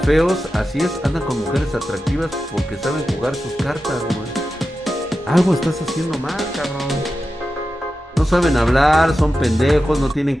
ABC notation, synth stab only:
X:1
M:4/4
L:1/16
Q:"Swing 16ths" 1/4=118
K:Bbdor
V:1 name="Synth stab"
[DFAc]2 [DFAc] z3 [DFAe] z2 [DFAc] z [DFAc]4- [DFAc]- | [DFAc]2 [DFAc] z3 [DFAc]8 [DFAc] [DFAc]- | [DFAc]2 [DFAc] z3 [DFAe] z2 [DFAc] z [DFAc]4- [DFAc]- | [DFAc]2 [DFAc] z3 [DFAc]4 [DFAc] [DFAc]2 [DFAc] z2 |
z2 [DFAc] z3 [DFAe] z2 [DFAc] z [DFAc]4- [DFAc] |]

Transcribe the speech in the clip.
feos, así es, andan con mujeres atractivas porque saben jugar sus cartas, güey. Algo estás haciendo mal, cabrón. No saben hablar, son pendejos, no tienen